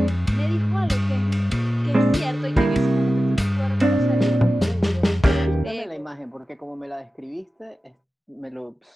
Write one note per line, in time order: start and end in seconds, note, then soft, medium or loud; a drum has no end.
0.00 0.26 F2 medium
0.08 ride soft
0.27 0.88 G#2 medium
0.27 kick soft
0.27 ride medium
0.90 1.50 G2 medium
0.90 kick soft
0.90 hi-hat pedal soft
0.90 ride medium
1.32 ride soft
1.51 2.12 A#2 medium
1.51 kick soft
1.51 ride medium
1.94 2.12 G#3 medium
1.94 2.12 C4 medium
1.94 2.13 D4 medium
2.14 2.74 D3 medium
2.14 kick soft
2.14 hi-hat pedal medium
2.14 ride medium
2.56 3.34 G3 medium
2.56 3.34 A#3 medium
2.56 3.34 E4 medium
2.56 kick soft
2.56 ride soft
2.76 3.36 C3 medium
2.76 kick soft
2.76 ride soft
3.38 3.98 G2 medium
3.38 kick soft
3.38 hi-hat pedal soft
3.38 ride medium
3.80 4.58 C4 medium
3.80 4.59 D4 medium
3.80 ride soft
3.99 4.60 A#2 medium
4.21 snare soft
4.41 mid tom medium
4.61 5.21 F2 medium
4.61 snare medium
4.61 hi-hat pedal soft
4.83 snare medium
5.03 snare medium
5.23 5.63 D#2 medium
5.23 5.62 D#3 medium
5.23 5.62 A#3 medium
5.23 5.62 C#4 medium
5.23 5.62 G4 medium
5.23 kick medium
5.23 snare medium
5.23 crash medium